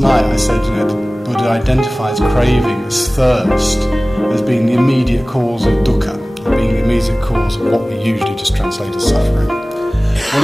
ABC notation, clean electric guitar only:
X:1
M:4/4
L:1/16
Q:"Swing 16ths" 1/4=70
K:Fm
V:1 name="Clean electric guitar"
z2 F2 z2 G z A2 A2 F2 z2 | z2 E2 z2 F z3 E z4 z | z2 F2 z2 G z F2 E2 F2 z2 |]